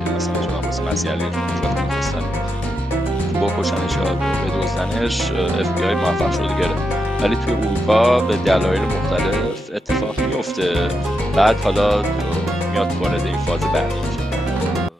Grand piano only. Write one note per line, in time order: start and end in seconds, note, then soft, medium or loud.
0.06 0.29 F3 medium
0.06 0.30 F4 medium
0.06 0.30 F5 medium
0.35 0.58 G#3 medium
0.35 0.58 G#4 medium
0.35 0.59 C5 medium
0.63 0.75 F3 medium
0.63 0.75 F4 medium
0.63 0.75 F5 medium
0.77 1.00 G#3 medium
0.77 1.01 G#4 medium
0.77 1.01 C5 medium
1.06 1.17 G#3 medium
1.06 1.18 G#4 medium
1.06 1.18 C5 medium
1.35 1.58 C4 medium
1.35 1.58 C5 medium
1.35 1.58 C6 medium
1.63 1.86 F3 medium
1.63 1.86 F4 medium
1.63 1.87 F5 medium
1.91 2.15 G#3 medium
1.91 2.15 G#4 medium
1.91 2.15 G#5 medium
2.20 2.32 C#4 medium
2.20 2.32 C#5 medium
2.20 2.32 C#6 medium
2.34 2.58 F3 medium
2.34 2.58 F4 medium
2.34 2.58 F5 medium
2.63 2.86 A#3 medium
2.63 2.86 A#4 medium
2.63 2.87 A#5 medium
2.92 3.03 E3 medium
2.92 3.03 E4 medium
2.92 3.03 E5 medium
3.06 3.29 G3 medium
3.06 3.29 G4 medium
3.06 3.29 G5 medium
3.35 3.58 F3 loud
3.35 3.58 F4 medium
3.35 3.58 F5 medium
3.63 3.86 C4 medium
3.63 3.86 C5 medium
3.63 3.86 C6 medium
3.92 4.15 F3 medium
3.92 4.15 F4 medium
3.92 4.15 F5 medium
4.20 4.43 G#3 medium
4.20 4.43 G#4 medium
4.20 4.43 G#5 medium
4.48 4.60 C#4 medium
4.48 4.60 C#5 medium
4.48 4.60 C#6 medium
4.63 4.86 F3 medium
4.63 4.86 F4 medium
4.63 4.86 F5 medium
4.92 5.15 A#3 medium
4.92 5.15 A#4 medium
4.92 5.15 A#5 medium
5.21 5.32 E3 medium
5.21 5.32 E4 medium
5.21 5.32 E5 medium
5.35 5.58 G3 medium
5.35 5.58 G4 medium
5.35 5.58 G5 medium
5.63 5.86 F3 medium
5.63 5.86 F4 medium
5.63 5.86 F5 medium
5.92 6.15 C4 medium
5.92 6.15 C5 medium
5.92 6.15 C6 medium
6.20 6.43 F3 medium
6.20 6.43 F4 medium
6.20 6.43 F5 medium
6.49 6.72 G#3 medium
6.49 6.72 G#4 medium
6.49 6.72 G#5 medium
6.76 6.88 C#4 medium
6.76 6.88 C#5 medium
6.76 6.88 C#6 medium
6.91 7.14 F3 medium
6.91 7.14 F4 medium
6.91 7.14 F5 medium
7.19 7.42 A#3 medium
7.19 7.43 A#4 medium
7.19 7.43 A#5 medium
7.47 7.59 E3 medium
7.47 7.59 E4 medium
7.47 7.59 E5 medium
7.62 7.85 G3 medium
7.62 7.85 G4 medium
7.62 7.86 G5 medium
7.91 8.14 F3 medium
7.91 8.14 F4 loud
7.91 8.14 F5 loud
8.20 8.43 C4 medium
8.20 8.43 C5 medium
8.20 8.43 C6 medium
8.48 8.71 F3 medium
8.48 8.71 F4 medium
8.48 8.71 F5 medium
8.76 9.00 G#3 medium
8.76 9.00 G#4 medium
8.76 9.00 G#5 medium
9.04 9.16 C#4 medium
9.04 9.16 C#5 medium
9.04 9.16 C#6 medium
9.19 9.28 F4 medium
9.19 9.28 G4 medium
9.19 9.28 A#4 medium
9.33 9.42 F4 medium
9.33 9.42 G4 medium
9.33 9.42 A#4 medium
9.89 9.99 C4 loud
9.89 9.99 E4 medium
9.89 9.99 G4 loud
10.18 10.27 C4 loud
10.18 10.27 E4 loud
10.18 10.27 G4 loud
10.47 10.70 C4 medium
10.47 10.71 C5 medium
10.47 10.71 C6 medium
10.75 10.99 F3 medium
10.75 10.99 F4 medium
10.75 10.99 F5 medium
11.04 11.28 G#3 medium
11.04 11.28 G#4 medium
11.04 11.28 G#5 medium
11.33 11.45 C#4 medium
11.33 11.45 C#5 medium
11.33 11.45 C#6 medium
11.47 11.71 F3 medium
11.47 11.71 F4 medium
11.47 11.71 F5 medium
11.75 11.99 A#3 medium
11.75 11.99 A#4 medium
11.75 11.99 A#5 medium
12.04 12.16 E3 medium
12.04 12.16 E4 medium
12.04 12.16 E5 medium
12.18 12.42 G3 medium
12.18 12.42 G4 medium
12.18 12.42 G5 medium
12.47 12.70 F3 loud
12.47 12.70 F4 loud
12.47 12.70 F5 loud
12.75 12.99 C4 medium
12.75 12.99 C5 medium
12.75 12.99 C6 medium
13.04 13.27 F3 medium
13.04 13.28 F4 medium
13.04 13.28 F5 medium
13.33 13.56 G#3 medium
13.33 13.56 G#4 medium
13.33 13.56 G#5 medium
13.62 13.73 C#4 medium
13.62 13.73 C#5 medium
13.62 13.74 C#6 medium
13.76 13.99 F3 medium
13.76 13.99 F4 medium
13.76 13.99 F5 medium
14.04 14.27 A#3 medium
14.04 14.27 A#4 medium
14.04 14.28 A#5 medium
14.32 14.44 E3 medium
14.32 14.44 E4 medium
14.32 14.44 E5 medium
14.46 14.70 G3 medium
14.46 14.70 G4 medium
14.46 14.70 G5 medium
14.75 14.88 F3 loud
14.75 14.88 F4 medium
14.75 14.88 F5 medium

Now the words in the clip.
یعنی مثلا چون واسه مسیح علی نژاد که می‌خواستن بکشنش یا بدزدنش اف بی آی موفق شده گرفت. ولی توی اروپا به دلایل مختلف اتفاق میفته بعد حالا میاد وارد این فاز بعدی میشه که حالا